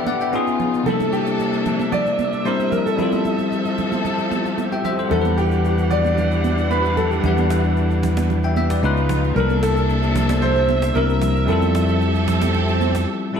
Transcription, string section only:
0.00 0.30 E3 medium
0.00 0.30 D4 medium
0.00 0.30 G4 medium
0.00 0.30 F#5 medium
0.33 0.86 C#3 medium
0.33 0.86 B3 medium
0.33 0.86 D#4 medium
0.33 0.86 F4 medium
0.86 2.44 C3 medium
0.86 2.97 A#3 medium
0.86 2.44 D4 medium
0.86 2.44 A4 medium
0.86 5.07 E5 medium
2.45 2.98 C3 medium
2.45 2.98 G3 medium
2.98 5.09 F3 medium
2.98 8.79 G4 medium
2.98 5.09 A4 medium
5.11 8.79 E3 medium
5.11 8.79 D4 medium
5.11 8.79 F#5 medium
8.83 9.35 C#3 medium
8.83 9.35 B3 medium
8.83 9.35 D#4 medium
8.83 9.35 F4 medium
9.36 11.46 C3 medium
9.36 10.94 A#3 medium
9.36 10.94 D4 medium
9.36 10.94 A4 medium
9.36 13.39 E5 medium
10.95 11.48 G3 medium
10.95 11.48 A#3 medium
11.48 13.39 F3 medium
11.48 13.39 G4 medium
11.48 13.39 A4 medium

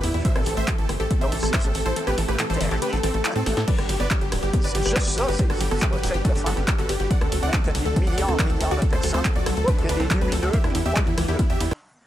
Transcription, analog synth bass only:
0.03 0.11 E2 loud
0.14 0.22 E2 medium
0.36 0.43 A1 medium
0.46 0.54 A1 loud
0.57 0.65 A1 loud
0.78 0.86 A1 medium
0.89 0.97 G1 loud
1.00 1.08 A1 medium
1.21 1.29 A1 medium
1.32 1.40 A1 loud
1.43 1.50 A1 medium
1.64 1.72 A1 medium
1.75 1.83 A1 loud
1.86 1.93 A1 medium
2.07 2.15 A1 medium
2.18 2.26 A1 loud
2.28 2.36 A1 loud
2.50 2.58 A1 medium
2.61 2.68 G1 loud
2.71 2.79 A1 medium
2.93 3.01 A1 medium
3.03 3.11 A1 medium
3.14 3.22 A1 medium
3.36 3.43 A2 medium
3.46 3.54 A1 loud
3.57 3.65 A2 loud
3.78 3.86 G1 medium
3.89 3.97 G1 loud
4.00 4.08 G1 loud
4.21 4.29 G1 medium
4.32 4.40 D1 loud
4.43 4.50 G1 medium
4.64 4.72 G1 medium
4.75 4.83 G1 loud
4.86 4.93 G1 loud
5.07 5.15 G1 medium
5.18 5.26 G1 medium
5.28 5.36 G1 medium
5.50 5.58 G1 medium
5.61 5.68 G1 loud
5.71 5.79 G1 loud
5.93 6.00 G1 medium
6.03 6.11 D1 loud
6.14 6.22 G1 medium
6.36 6.43 G1 medium
6.46 6.54 G1 loud
6.57 6.65 G1 loud
6.78 6.86 G1 medium
6.89 6.97 G1 loud
7.00 7.08 G1 medium
7.21 7.29 D2 medium
7.32 7.40 D2 loud
7.43 7.50 D2 loud
7.64 7.72 D2 medium
7.75 7.83 C2 loud
7.86 7.93 D2 medium
8.07 8.15 D2 medium
8.18 8.25 D2 loud
8.28 8.36 D2 loud
8.50 8.58 D2 medium
8.61 8.68 D2 loud
8.71 8.79 D2 medium
8.93 9.00 D2 medium
9.03 9.11 D2 loud
9.14 9.22 D2 loud
9.36 9.43 D2 medium
9.46 9.54 C2 loud
9.57 9.65 D2 medium
9.78 9.86 D2 medium
9.89 9.97 D2 medium
10.00 10.08 C2 loud
10.21 10.29 D2 medium
10.32 10.40 D2 loud
10.43 10.50 D2 medium
10.64 10.72 E2 medium
10.75 10.83 E2 loud
10.86 10.93 E2 loud
11.07 11.15 E2 medium
11.18 11.25 D2 loud
11.28 11.36 E2 medium
11.50 11.58 E2 medium
11.61 11.68 E2 loud

